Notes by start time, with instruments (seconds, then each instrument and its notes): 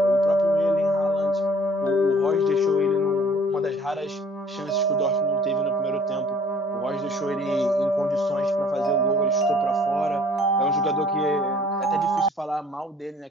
Already playing: duduk G3, vibraphone D5
1.86 vibraphone G4
3.96 duduk G3
4.68 vibraphone D#5
7.46 vibraphone D5
8.77 vibraphone F5
8.85 vibraphone D#5
9.41 vibraphone F5
10.38 vibraphone G5
11.83 vibraphone G#5
12.02 vibraphone G#5
12.17 vibraphone G5